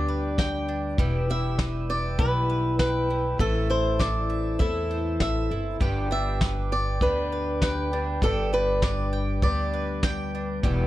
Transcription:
Already playing: D2 G2 D3 G3 B3 D4 G4 B4 D5 G5 D6
0.08 B4
0.38 G5, kick, snare
0.69 D4
0.98 E1 E3 G3 B3 E4 G4 G5 E6, kick
1.28 B3 E4 G4 E5
1.58 B4, kick, snare
1.90 D5 G5
2.19 B1 E3 B3 E4 G4 B4, kick
2.50 B4
2.79 B4 G5, kick, snare
3.09 B3 E4 G4
3.38 A1 A2 E3 A3 C4 E4 A4 C5 E5 A5, kick
3.70 E4 C5
3.99 C5 D5, kick, snare
4.30 E5
4.59 E2 A2 E3 C4 E4 A4 E5, kick
4.91 C5
5.20 A1 E5, kick, snare
5.50 G1 C4 E4 A4
5.80 G1 G2 D3 G3 B3 D4 G4 B4 G5 D6, kick
6.10 G3 B3 D4 G4 E5
6.41 B4, kick, snare
6.72 D5 G5
7.01 D2 G2 D3 G3 B3 D4 G4 B4, kick
7.32 B4
7.62 B4 G5, kick, snare
7.92 G3 B3 D4 G4
8.21 G1 G2 D3 G3 B3 D4 G4 A4 G5, kick
8.53 D4 B4
8.82 B4 D5, kick, snare
9.13 G5
9.42 D2 G2 D3 G3 B3 D4 G4 D5, kick
9.73 B4
10.03 G5, kick, snare
10.35 D4
10.63 E1 E2 B2 E3 G3 B3 G4 G5 E6, kick

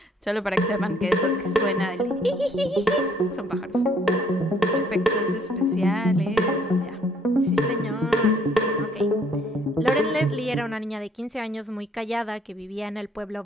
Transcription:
0.57 F#3, cross-stick
0.79 F#3
0.90 E3
1.01 G#3
1.12 F#3, cross-stick
1.23 C#4
1.45 F#3
1.56 cross-stick
1.78 F#3
2.00 B3
2.11 C#4
2.22 F#3
2.32 F#3
2.54 F#3
2.65 E3
2.76 G#3
2.87 F#3, cross-stick
2.98 C#4
3.20 F#3
3.53 F#3
3.75 B3
3.86 C#4
3.97 F#3
4.07 F#3, cross-stick
4.29 F#3
4.40 E3
4.51 G#3
4.62 F#3, cross-stick
4.73 C#4
4.95 F#3
5.06 cross-stick
5.28 F#3
5.50 B3
5.61 C#4
5.72 F#3
5.83 F#3
6.05 F#3
6.15 E3
6.26 G#3
6.37 F#3, cross-stick
6.48 C#4
6.70 F#3
7.03 F#3
7.25 B3
7.36 C#4
7.47 F#3
7.58 D3, cross-stick
7.80 D3
7.91 C#3
8.02 E3
8.13 D3, cross-stick
8.24 A3
8.46 D3
8.57 cross-stick
8.78 D3
9.00 G#3
9.11 A3
9.22 D3
9.33 D3
9.55 D3
9.66 C#3
9.77 E3
9.88 D3, cross-stick
9.99 A3
10.21 D3
10.54 D3

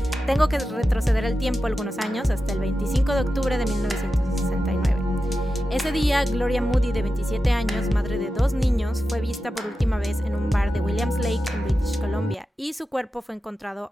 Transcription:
Already playing: B1 F#3 B3 D#4 A#4
0.05 closed hi-hat
0.12 finger snap, closed hi-hat
0.36 B1, kick
0.60 closed hi-hat
0.83 B1, kick
1.07 F#1 C#4 F4 A#4, kick, closed hi-hat
1.54 closed hi-hat
1.78 closed hi-hat
2.01 finger snap, closed hi-hat
2.25 F#1, kick
2.49 closed hi-hat
2.96 F#1, kick, closed hi-hat
3.19 F#1
3.43 closed hi-hat
3.67 open hi-hat
3.90 finger snap, closed hi-hat
4.14 F#1, kick
4.38 closed hi-hat
4.61 C#2
4.85 F#1, kick, closed hi-hat
5.32 closed hi-hat
5.56 closed hi-hat
5.79 finger snap, closed hi-hat
6.03 F#1, kick
6.26 closed hi-hat
6.74 F#1, kick
6.97 F#1
7.45 F#1, kick
7.69 finger snap
7.91 F#1, kick
8.39 F#1, kick
8.63 C#2 F3 C#4 D#4 B4, kick, closed hi-hat
9.10 closed hi-hat
9.34 closed hi-hat
9.57 finger snap, closed hi-hat
9.80 C#2, kick
10.05 closed hi-hat
10.52 C#2, kick, closed hi-hat
10.75 C#2
10.99 closed hi-hat
11.23 open hi-hat
11.46 finger snap, closed hi-hat
11.70 C#2, kick
11.94 closed hi-hat
12.17 G#2

